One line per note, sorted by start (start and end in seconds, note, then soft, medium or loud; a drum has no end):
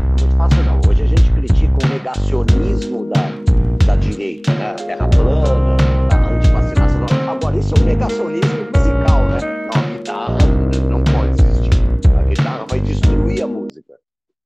0.00 0.80 C2 loud
0.18 closed hi-hat soft
0.18 shaker soft
0.51 snare loud
0.51 closed hi-hat medium
0.83 1.40 A#1 loud
0.83 kick loud
0.83 shaker soft
1.17 kick loud
1.17 closed hi-hat medium
1.48 1.78 C2 medium
1.48 kick loud
1.48 shaker soft
1.80 snare loud
1.80 closed hi-hat medium
2.14 2.43 G1 loud
2.14 closed hi-hat soft
2.14 shaker soft
2.47 2.77 G#1 loud
2.47 5.07 G#3 medium
2.47 2.56 A#3 medium
2.47 5.09 D#4 medium
2.47 kick loud
2.47 closed hi-hat loud
2.52 5.11 B3 medium
2.52 4.44 F#4 medium
2.52 4.45 A#4 medium
2.82 closed hi-hat soft
2.82 shaker soft
3.15 snare loud
3.15 closed hi-hat medium
3.46 3.75 A#1 loud
3.46 kick loud
3.46 shaker medium
3.80 4.08 F#1 loud
3.80 kick loud
3.80 closed hi-hat medium
4.02 snare soft
4.11 shaker soft
4.44 4.78 C#5 medium
4.44 snare loud
4.44 closed hi-hat medium
4.49 4.79 F4 medium
4.78 4.99 G#4 medium
4.78 4.99 F5 medium
4.78 closed hi-hat soft
4.78 shaker soft
5.00 5.10 A#1 medium
5.00 5.32 F#4 medium
5.00 5.31 D#5 medium
5.10 6.07 C2 loud
5.10 7.71 G3 medium
5.10 7.71 C4 medium
5.10 7.72 D5 medium
5.10 kick loud
5.10 closed hi-hat loud
5.14 7.73 D#3 medium
5.14 7.74 A#4 medium
5.43 6.06 C4 medium
5.43 closed hi-hat medium
5.43 shaker soft
5.79 snare loud
5.79 closed hi-hat medium
6.10 6.67 A#1 loud
6.10 6.73 D#4 medium
6.10 kick loud
6.10 shaker medium
6.44 kick loud
6.44 closed hi-hat medium
6.75 7.05 C2 medium
6.75 7.06 D4 medium
6.75 kick loud
6.75 shaker soft
7.08 7.40 C4 medium
7.08 snare loud
7.08 closed hi-hat medium
7.41 7.71 G1 loud
7.41 closed hi-hat soft
7.41 shaker soft
7.74 8.04 G#1 loud
7.74 10.35 G#3 medium
7.74 7.81 A#3 medium
7.74 10.36 D#4 medium
7.74 kick loud
7.74 closed hi-hat loud
7.79 10.39 A#3 medium
7.79 9.71 F#4 medium
7.79 9.72 A#4 medium
8.08 8.70 A#3 medium
8.08 closed hi-hat medium
8.08 shaker soft
8.42 snare loud
8.42 closed hi-hat medium
8.74 9.03 A#1 loud
8.74 9.36 C#4 medium
8.74 kick loud
8.74 shaker medium
9.08 9.36 F#1 loud
9.08 kick loud
9.08 closed hi-hat medium
9.29 snare soft
9.39 9.70 D#4 medium
9.39 shaker soft
9.72 10.06 F4 medium
9.72 10.06 C#5 medium
9.72 snare loud
9.72 closed hi-hat medium
10.05 10.27 G#4 medium
10.05 10.26 F5 medium
10.05 closed hi-hat soft
10.05 shaker soft
10.27 10.38 A#1 medium
10.27 10.59 F#4 medium
10.27 10.59 D#5 medium
10.37 11.35 C2 loud
10.37 12.98 G3 medium
10.37 12.99 C4 medium
10.37 13.00 D4 medium
10.37 kick loud
10.37 closed hi-hat loud
10.42 13.00 D#4 medium
10.42 13.01 A#4 medium
10.73 closed hi-hat soft
10.73 shaker medium
11.06 snare loud
11.06 closed hi-hat medium
11.38 11.95 A#1 loud
11.38 kick loud
11.38 shaker soft
11.72 kick loud
11.72 closed hi-hat medium
12.03 12.32 C2 medium
12.03 kick loud
12.03 shaker soft
12.36 snare loud
12.36 closed hi-hat medium
12.69 12.98 G1 loud
12.69 closed hi-hat soft
12.69 shaker soft
13.02 13.31 G#1 loud
13.02 13.70 G#3 medium
13.02 13.11 A#3 medium
13.02 13.70 D#4 medium
13.02 kick loud
13.02 closed hi-hat loud
13.06 13.70 B3 medium
13.06 13.70 F#4 medium
13.06 13.70 A#4 medium
13.37 closed hi-hat medium
13.37 shaker soft